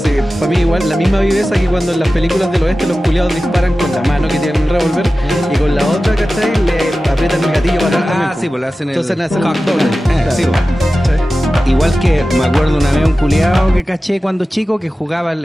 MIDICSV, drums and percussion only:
0, 0, Header, 1, 2, 480
1, 0, Start_track
1, 0, Key_signature, -4, "minor"
1, 0, Tempo, 500000
1, 53, Time_signature, 4, 2, 24, 8
1, 13248, End_track
2, 0, Start_track
2, 0, Title_t, "Drums"
2, 51, Note_on_c, 9, 36, 118
2, 51, Note_on_c, 9, 51, 85
2, 52, Note_on_c, 9, 38, 66
2, 52, Note_on_c, 9, 42, 54
2, 147, Note_off_c, 9, 36, 0
2, 147, Note_off_c, 9, 51, 0
2, 148, Note_off_c, 9, 38, 0
2, 148, Note_off_c, 9, 42, 0
2, 174, Note_on_c, 9, 38, 57
2, 270, Note_off_c, 9, 38, 0
2, 292, Note_on_c, 9, 46, 110
2, 293, Note_on_c, 9, 51, 70
2, 388, Note_off_c, 9, 46, 0
2, 389, Note_off_c, 9, 51, 0
2, 414, Note_on_c, 9, 42, 57
2, 510, Note_off_c, 9, 42, 0
2, 531, Note_on_c, 9, 36, 117
2, 531, Note_on_c, 9, 38, 118
2, 531, Note_on_c, 9, 51, 88
2, 532, Note_off_c, 9, 38, 0
2, 532, Note_on_c, 9, 38, 64
2, 532, Note_on_c, 9, 42, 51
2, 627, Note_off_c, 9, 36, 0
2, 627, Note_off_c, 9, 51, 0
2, 628, Note_off_c, 9, 38, 0
2, 628, Note_off_c, 9, 42, 0
2, 772, Note_on_c, 9, 46, 108
2, 773, Note_on_c, 9, 51, 75
2, 868, Note_off_c, 9, 46, 0
2, 869, Note_off_c, 9, 51, 0
2, 894, Note_on_c, 9, 42, 53
2, 990, Note_off_c, 9, 42, 0
2, 1011, Note_on_c, 9, 36, 122
2, 1012, Note_on_c, 9, 51, 88
2, 1013, Note_on_c, 9, 38, 70
2, 1013, Note_on_c, 9, 42, 51
2, 1107, Note_off_c, 9, 36, 0
2, 1108, Note_off_c, 9, 51, 0
2, 1109, Note_off_c, 9, 38, 0
2, 1109, Note_off_c, 9, 42, 0
2, 1252, Note_on_c, 9, 46, 106
2, 1348, Note_off_c, 9, 46, 0
2, 1375, Note_on_c, 9, 42, 53
2, 1471, Note_off_c, 9, 42, 0
2, 1491, Note_on_c, 9, 36, 122
2, 1493, Note_on_c, 9, 38, 118
2, 1493, Note_on_c, 9, 42, 54
2, 1493, Note_on_c, 9, 51, 86
2, 1587, Note_off_c, 9, 36, 0
2, 1589, Note_off_c, 9, 38, 0
2, 1589, Note_off_c, 9, 42, 0
2, 1589, Note_off_c, 9, 51, 0
2, 1732, Note_on_c, 9, 38, 43
2, 1732, Note_on_c, 9, 51, 66
2, 1733, Note_on_c, 9, 46, 108
2, 1828, Note_off_c, 9, 38, 0
2, 1828, Note_off_c, 9, 51, 0
2, 1829, Note_off_c, 9, 46, 0
2, 1855, Note_on_c, 9, 42, 53
2, 1951, Note_off_c, 9, 42, 0
2, 1971, Note_on_c, 9, 36, 112
2, 1972, Note_on_c, 9, 51, 87
2, 1973, Note_on_c, 9, 38, 77
2, 1973, Note_on_c, 9, 42, 55
2, 2067, Note_off_c, 9, 36, 0
2, 2068, Note_off_c, 9, 51, 0
2, 2069, Note_off_c, 9, 38, 0
2, 2069, Note_off_c, 9, 42, 0
2, 2095, Note_on_c, 9, 51, 44
2, 2191, Note_off_c, 9, 51, 0
2, 2212, Note_on_c, 9, 38, 79
2, 2212, Note_on_c, 9, 46, 104
2, 2212, Note_on_c, 9, 51, 71
2, 2308, Note_off_c, 9, 38, 0
2, 2308, Note_off_c, 9, 46, 0
2, 2308, Note_off_c, 9, 51, 0
2, 2334, Note_on_c, 9, 42, 56
2, 2335, Note_on_c, 9, 51, 41
2, 2430, Note_off_c, 9, 42, 0
2, 2431, Note_off_c, 9, 51, 0
2, 2452, Note_on_c, 9, 36, 113
2, 2452, Note_on_c, 9, 38, 75
2, 2452, Note_on_c, 9, 42, 52
2, 2453, Note_off_c, 9, 38, 0
2, 2453, Note_on_c, 9, 38, 117
2, 2453, Note_on_c, 9, 51, 90
2, 2548, Note_off_c, 9, 36, 0
2, 2548, Note_off_c, 9, 42, 0
2, 2549, Note_off_c, 9, 38, 0
2, 2549, Note_off_c, 9, 51, 0
2, 2575, Note_on_c, 9, 47, 95
2, 2671, Note_off_c, 9, 47, 0
2, 2692, Note_on_c, 9, 38, 79
2, 2692, Note_on_c, 9, 46, 107
2, 2693, Note_on_c, 9, 51, 71
2, 2788, Note_off_c, 9, 38, 0
2, 2788, Note_off_c, 9, 46, 0
2, 2789, Note_off_c, 9, 51, 0
2, 2815, Note_on_c, 9, 42, 52
2, 2911, Note_off_c, 9, 42, 0
2, 2932, Note_on_c, 9, 36, 115
2, 2932, Note_on_c, 9, 51, 88
2, 2933, Note_on_c, 9, 38, 76
2, 2933, Note_on_c, 9, 42, 54
2, 3028, Note_off_c, 9, 36, 0
2, 3028, Note_off_c, 9, 51, 0
2, 3029, Note_off_c, 9, 38, 0
2, 3029, Note_off_c, 9, 42, 0
2, 3055, Note_on_c, 9, 51, 45
2, 3151, Note_off_c, 9, 51, 0
2, 3172, Note_on_c, 9, 38, 81
2, 3172, Note_on_c, 9, 46, 107
2, 3172, Note_on_c, 9, 51, 72
2, 3268, Note_off_c, 9, 38, 0
2, 3268, Note_off_c, 9, 46, 0
2, 3268, Note_off_c, 9, 51, 0
2, 3295, Note_on_c, 9, 42, 52
2, 3295, Note_on_c, 9, 47, 98
2, 3391, Note_off_c, 9, 42, 0
2, 3391, Note_off_c, 9, 47, 0
2, 3412, Note_on_c, 9, 36, 122
2, 3412, Note_on_c, 9, 38, 113
2, 3412, Note_on_c, 9, 51, 90
2, 3413, Note_off_c, 9, 38, 0
2, 3413, Note_on_c, 9, 38, 78
2, 3413, Note_on_c, 9, 42, 52
2, 3508, Note_off_c, 9, 36, 0
2, 3508, Note_off_c, 9, 51, 0
2, 3509, Note_off_c, 9, 38, 0
2, 3509, Note_off_c, 9, 42, 0
2, 3652, Note_on_c, 9, 38, 83
2, 3652, Note_on_c, 9, 46, 105
2, 3653, Note_off_c, 9, 38, 0
2, 3653, Note_on_c, 9, 38, 39
2, 3653, Note_on_c, 9, 51, 67
2, 3748, Note_off_c, 9, 46, 0
2, 3749, Note_off_c, 9, 38, 0
2, 3749, Note_off_c, 9, 51, 0
2, 3775, Note_on_c, 9, 51, 43
2, 3776, Note_on_c, 9, 42, 53
2, 3871, Note_off_c, 9, 51, 0
2, 3872, Note_off_c, 9, 42, 0
2, 3892, Note_on_c, 9, 36, 110
2, 3893, Note_on_c, 9, 38, 85
2, 3893, Note_on_c, 9, 42, 57
2, 3893, Note_on_c, 9, 51, 91
2, 3988, Note_off_c, 9, 36, 0
2, 3989, Note_off_c, 9, 38, 0
2, 3989, Note_off_c, 9, 42, 0
2, 3989, Note_off_c, 9, 51, 0
2, 4015, Note_on_c, 9, 38, 57
2, 4015, Note_on_c, 9, 47, 98
2, 4111, Note_off_c, 9, 38, 0
2, 4111, Note_off_c, 9, 47, 0
2, 4133, Note_on_c, 9, 38, 86
2, 4133, Note_on_c, 9, 46, 101
2, 4133, Note_on_c, 9, 51, 71
2, 4229, Note_off_c, 9, 38, 0
2, 4229, Note_off_c, 9, 46, 0
2, 4229, Note_off_c, 9, 51, 0
2, 4255, Note_on_c, 9, 42, 56
2, 4351, Note_off_c, 9, 42, 0
2, 4372, Note_on_c, 9, 36, 114
2, 4373, Note_on_c, 9, 38, 78
2, 4373, Note_on_c, 9, 42, 52
2, 4373, Note_on_c, 9, 51, 90
2, 4468, Note_off_c, 9, 36, 0
2, 4469, Note_off_c, 9, 38, 0
2, 4469, Note_off_c, 9, 42, 0
2, 4469, Note_off_c, 9, 51, 0
2, 4613, Note_on_c, 9, 38, 90
2, 4613, Note_on_c, 9, 46, 104
2, 4613, Note_on_c, 9, 51, 71
2, 4709, Note_off_c, 9, 38, 0
2, 4709, Note_off_c, 9, 46, 0
2, 4709, Note_off_c, 9, 51, 0
2, 4735, Note_on_c, 9, 42, 55
2, 4735, Note_on_c, 9, 47, 95
2, 4831, Note_off_c, 9, 42, 0
2, 4831, Note_off_c, 9, 47, 0
2, 4852, Note_on_c, 9, 36, 117
2, 4853, Note_on_c, 9, 38, 83
2, 4853, Note_on_c, 9, 42, 55
2, 4853, Note_on_c, 9, 51, 87
2, 4948, Note_off_c, 9, 36, 0
2, 4949, Note_off_c, 9, 38, 0
2, 4949, Note_off_c, 9, 42, 0
2, 4949, Note_off_c, 9, 51, 0
2, 5092, Note_on_c, 9, 38, 92
2, 5092, Note_on_c, 9, 46, 103
2, 5094, Note_off_c, 9, 46, 0
2, 5094, Note_on_c, 9, 46, 82
2, 5188, Note_off_c, 9, 38, 0
2, 5190, Note_off_c, 9, 46, 0
2, 5214, Note_on_c, 9, 42, 55
2, 5310, Note_off_c, 9, 42, 0
2, 5331, Note_on_c, 9, 36, 125
2, 5332, Note_on_c, 9, 38, 91
2, 5332, Note_on_c, 9, 42, 55
2, 5333, Note_off_c, 9, 38, 0
2, 5333, Note_on_c, 9, 38, 111
2, 5333, Note_on_c, 9, 51, 91
2, 5427, Note_off_c, 9, 36, 0
2, 5428, Note_off_c, 9, 42, 0
2, 5429, Note_off_c, 9, 38, 0
2, 5429, Note_off_c, 9, 51, 0
2, 5454, Note_on_c, 9, 47, 99
2, 5550, Note_off_c, 9, 47, 0
2, 5571, Note_on_c, 9, 38, 90
2, 5571, Note_on_c, 9, 46, 104
2, 5572, Note_off_c, 9, 38, 0
2, 5572, Note_on_c, 9, 38, 45
2, 5572, Note_on_c, 9, 51, 67
2, 5667, Note_off_c, 9, 46, 0
2, 5668, Note_off_c, 9, 38, 0
2, 5668, Note_off_c, 9, 51, 0
2, 5694, Note_on_c, 9, 42, 56
2, 5790, Note_off_c, 9, 42, 0
2, 5811, Note_on_c, 9, 36, 116
2, 5811, Note_on_c, 9, 38, 94
2, 5811, Note_on_c, 9, 42, 59
2, 5812, Note_on_c, 9, 51, 88
2, 5907, Note_off_c, 9, 36, 0
2, 5907, Note_off_c, 9, 38, 0
2, 5907, Note_off_c, 9, 42, 0
2, 5908, Note_off_c, 9, 51, 0
2, 5934, Note_on_c, 9, 38, 81
2, 5934, Note_on_c, 9, 51, 44
2, 6030, Note_off_c, 9, 38, 0
2, 6030, Note_off_c, 9, 51, 0
2, 6051, Note_on_c, 9, 38, 94
2, 6051, Note_on_c, 9, 46, 107
2, 6052, Note_on_c, 9, 51, 68
2, 6147, Note_off_c, 9, 38, 0
2, 6147, Note_off_c, 9, 46, 0
2, 6148, Note_off_c, 9, 51, 0
2, 6174, Note_on_c, 9, 38, 86
2, 6174, Note_on_c, 9, 42, 60
2, 6174, Note_on_c, 9, 47, 98
2, 6175, Note_on_c, 9, 51, 44
2, 6270, Note_off_c, 9, 38, 0
2, 6270, Note_off_c, 9, 42, 0
2, 6270, Note_off_c, 9, 47, 0
2, 6271, Note_off_c, 9, 51, 0
2, 6291, Note_on_c, 9, 36, 113
2, 6292, Note_on_c, 9, 38, 122
2, 6292, Note_on_c, 9, 42, 55
2, 6292, Note_on_c, 9, 51, 89
2, 6387, Note_off_c, 9, 36, 0
2, 6388, Note_off_c, 9, 38, 0
2, 6388, Note_off_c, 9, 42, 0
2, 6388, Note_off_c, 9, 51, 0
2, 6414, Note_on_c, 9, 38, 83
2, 6510, Note_off_c, 9, 38, 0
2, 6532, Note_on_c, 9, 38, 114
2, 6532, Note_on_c, 9, 46, 102
2, 6532, Note_on_c, 9, 51, 84
2, 6628, Note_off_c, 9, 38, 0
2, 6628, Note_off_c, 9, 46, 0
2, 6628, Note_off_c, 9, 51, 0
2, 6655, Note_on_c, 9, 38, 86
2, 6655, Note_on_c, 9, 42, 55
2, 6751, Note_off_c, 9, 38, 0
2, 6751, Note_off_c, 9, 42, 0
2, 6772, Note_on_c, 9, 36, 113
2, 6772, Note_on_c, 9, 38, 108
2, 6772, Note_on_c, 9, 51, 76
2, 6773, Note_off_c, 9, 38, 0
2, 6773, Note_on_c, 9, 38, 94
2, 6773, Note_on_c, 9, 42, 58
2, 6868, Note_off_c, 9, 36, 0
2, 6868, Note_off_c, 9, 51, 0
2, 6869, Note_off_c, 9, 38, 0
2, 6869, Note_off_c, 9, 42, 0
2, 6895, Note_on_c, 9, 38, 89
2, 6895, Note_on_c, 9, 47, 92
2, 6895, Note_on_c, 9, 51, 45
2, 6991, Note_off_c, 9, 38, 0
2, 6991, Note_off_c, 9, 47, 0
2, 6991, Note_off_c, 9, 51, 0
2, 7012, Note_on_c, 9, 51, 68
2, 7013, Note_on_c, 9, 38, 100
2, 7013, Note_on_c, 9, 46, 100
2, 7108, Note_off_c, 9, 51, 0
2, 7109, Note_off_c, 9, 38, 0
2, 7109, Note_off_c, 9, 46, 0
2, 7136, Note_on_c, 9, 38, 84
2, 7136, Note_on_c, 9, 42, 57
2, 7232, Note_off_c, 9, 38, 0
2, 7232, Note_off_c, 9, 42, 0
2, 7252, Note_on_c, 9, 36, 122
2, 7253, Note_on_c, 9, 38, 97
2, 7253, Note_on_c, 9, 42, 59
2, 7253, Note_on_c, 9, 51, 87
2, 7348, Note_off_c, 9, 36, 0
2, 7349, Note_off_c, 9, 38, 0
2, 7349, Note_off_c, 9, 42, 0
2, 7349, Note_off_c, 9, 51, 0
2, 7375, Note_on_c, 9, 38, 94
2, 7471, Note_off_c, 9, 38, 0
2, 7493, Note_on_c, 9, 38, 39
2, 7493, Note_on_c, 9, 46, 106
2, 7493, Note_on_c, 9, 51, 68
2, 7589, Note_off_c, 9, 38, 0
2, 7589, Note_off_c, 9, 46, 0
2, 7589, Note_off_c, 9, 51, 0
2, 7615, Note_on_c, 9, 38, 89
2, 7615, Note_on_c, 9, 42, 58
2, 7615, Note_on_c, 9, 47, 99
2, 7615, Note_on_c, 9, 51, 44
2, 7711, Note_off_c, 9, 38, 0
2, 7711, Note_off_c, 9, 42, 0
2, 7711, Note_off_c, 9, 47, 0
2, 7711, Note_off_c, 9, 51, 0
2, 9172, Note_on_c, 9, 38, 63
2, 9268, Note_off_c, 9, 38, 0
2, 9295, Note_on_c, 9, 38, 68
2, 9391, Note_off_c, 9, 38, 0
2, 9412, Note_on_c, 9, 38, 89
2, 9508, Note_off_c, 9, 38, 0
2, 9535, Note_on_c, 9, 38, 89
2, 9631, Note_off_c, 9, 38, 0
2, 9652, Note_on_c, 9, 36, 117
2, 9652, Note_on_c, 9, 42, 61
2, 9652, Note_on_c, 9, 49, 106
2, 9652, Note_on_c, 9, 51, 86
2, 9748, Note_off_c, 9, 36, 0
2, 9748, Note_off_c, 9, 42, 0
2, 9748, Note_off_c, 9, 49, 0
2, 9748, Note_off_c, 9, 51, 0
2, 9775, Note_on_c, 9, 51, 44
2, 9871, Note_off_c, 9, 51, 0
2, 9892, Note_on_c, 9, 46, 109
2, 9892, Note_on_c, 9, 51, 69
2, 9988, Note_off_c, 9, 46, 0
2, 9988, Note_off_c, 9, 51, 0
2, 10014, Note_on_c, 9, 42, 60
2, 10015, Note_on_c, 9, 51, 44
2, 10110, Note_off_c, 9, 42, 0
2, 10111, Note_off_c, 9, 51, 0
2, 10132, Note_on_c, 9, 36, 119
2, 10132, Note_on_c, 9, 38, 119
2, 10132, Note_on_c, 9, 39, 124
2, 10132, Note_on_c, 9, 42, 56
2, 10132, Note_on_c, 9, 51, 87
2, 10228, Note_off_c, 9, 36, 0
2, 10228, Note_off_c, 9, 38, 0
2, 10228, Note_off_c, 9, 39, 0
2, 10228, Note_off_c, 9, 42, 0
2, 10228, Note_off_c, 9, 51, 0
2, 10254, Note_on_c, 9, 47, 89
2, 10350, Note_off_c, 9, 47, 0
2, 10371, Note_on_c, 9, 46, 106
2, 10372, Note_on_c, 9, 51, 72
2, 10467, Note_off_c, 9, 46, 0
2, 10468, Note_off_c, 9, 51, 0
2, 10493, Note_on_c, 9, 42, 61
2, 10589, Note_off_c, 9, 42, 0
2, 10611, Note_on_c, 9, 36, 124
2, 10611, Note_on_c, 9, 51, 89
2, 10612, Note_on_c, 9, 42, 58
2, 10707, Note_off_c, 9, 36, 0
2, 10707, Note_off_c, 9, 51, 0
2, 10708, Note_off_c, 9, 42, 0
2, 10734, Note_on_c, 9, 51, 45
2, 10830, Note_off_c, 9, 51, 0
2, 10851, Note_on_c, 9, 51, 68
2, 10852, Note_on_c, 9, 46, 109
2, 10947, Note_off_c, 9, 51, 0
2, 10948, Note_off_c, 9, 46, 0
2, 10975, Note_on_c, 9, 42, 56
2, 10975, Note_on_c, 9, 47, 84
2, 11071, Note_off_c, 9, 42, 0
2, 11071, Note_off_c, 9, 47, 0
2, 11091, Note_on_c, 9, 36, 126
2, 11091, Note_on_c, 9, 38, 121
2, 11091, Note_on_c, 9, 51, 86
2, 11092, Note_on_c, 9, 39, 127
2, 11092, Note_on_c, 9, 42, 60
2, 11187, Note_off_c, 9, 36, 0
2, 11187, Note_off_c, 9, 38, 0
2, 11187, Note_off_c, 9, 51, 0
2, 11188, Note_off_c, 9, 39, 0
2, 11188, Note_off_c, 9, 42, 0
2, 11331, Note_on_c, 9, 38, 41
2, 11331, Note_on_c, 9, 51, 67
2, 11332, Note_on_c, 9, 46, 109
2, 11427, Note_off_c, 9, 38, 0
2, 11427, Note_off_c, 9, 51, 0
2, 11428, Note_off_c, 9, 46, 0
2, 11452, Note_on_c, 9, 51, 46
2, 11454, Note_on_c, 9, 42, 59
2, 11548, Note_off_c, 9, 51, 0
2, 11550, Note_off_c, 9, 42, 0
2, 11571, Note_on_c, 9, 36, 125
2, 11571, Note_on_c, 9, 51, 90
2, 11573, Note_on_c, 9, 42, 59
2, 11667, Note_off_c, 9, 36, 0
2, 11667, Note_off_c, 9, 51, 0
2, 11669, Note_off_c, 9, 42, 0
2, 11693, Note_on_c, 9, 38, 60
2, 11695, Note_on_c, 9, 47, 90
2, 11789, Note_off_c, 9, 38, 0
2, 11791, Note_off_c, 9, 47, 0
2, 11812, Note_on_c, 9, 46, 114
2, 11812, Note_on_c, 9, 51, 69
2, 11908, Note_off_c, 9, 46, 0
2, 11908, Note_off_c, 9, 51, 0
2, 11934, Note_on_c, 9, 42, 58
2, 12030, Note_off_c, 9, 42, 0
2, 12052, Note_on_c, 9, 36, 117
2, 12052, Note_on_c, 9, 38, 120
2, 12052, Note_on_c, 9, 39, 123
2, 12052, Note_on_c, 9, 42, 54
2, 12052, Note_on_c, 9, 51, 92
2, 12148, Note_off_c, 9, 36, 0
2, 12148, Note_off_c, 9, 38, 0
2, 12148, Note_off_c, 9, 39, 0
2, 12148, Note_off_c, 9, 42, 0
2, 12148, Note_off_c, 9, 51, 0
2, 12291, Note_on_c, 9, 46, 112
2, 12293, Note_on_c, 9, 51, 75
2, 12387, Note_off_c, 9, 46, 0
2, 12389, Note_off_c, 9, 51, 0
2, 12414, Note_on_c, 9, 42, 58
2, 12414, Note_on_c, 9, 47, 87
2, 12510, Note_off_c, 9, 42, 0
2, 12510, Note_off_c, 9, 47, 0
2, 12531, Note_on_c, 9, 51, 92
2, 12532, Note_on_c, 9, 36, 123
2, 12532, Note_on_c, 9, 42, 59
2, 12627, Note_off_c, 9, 51, 0
2, 12628, Note_off_c, 9, 36, 0
2, 12628, Note_off_c, 9, 42, 0
2, 12772, Note_on_c, 9, 46, 117
2, 12868, Note_off_c, 9, 46, 0
2, 12894, Note_on_c, 9, 42, 57
2, 12990, Note_off_c, 9, 42, 0
2, 13011, Note_on_c, 9, 39, 125
2, 13011, Note_on_c, 9, 42, 56
2, 13012, Note_on_c, 9, 36, 127
2, 13012, Note_on_c, 9, 38, 118
2, 13012, Note_on_c, 9, 51, 93
2, 13107, Note_off_c, 9, 39, 0
2, 13107, Note_off_c, 9, 42, 0
2, 13108, Note_off_c, 9, 36, 0
2, 13108, Note_off_c, 9, 38, 0
2, 13108, Note_off_c, 9, 51, 0
2, 13134, Note_on_c, 9, 47, 93
2, 13230, Note_off_c, 9, 47, 0
2, 13248, End_track
0, 0, End_of_file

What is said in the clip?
Sí, para mí igual, la misma viveza que cuando en las películas del oeste los culiados disparan con la mano que tienen el revólver y con la otra, ¿cachai? Le aprietan el gatillo para atrás Ah, también. sí, pues le hacen el Entonces hacen el doble. Eh, sí, po. ¿Cachai? Igual que me acuerdo una vez un culiado que caché cuando chico que jugaba el,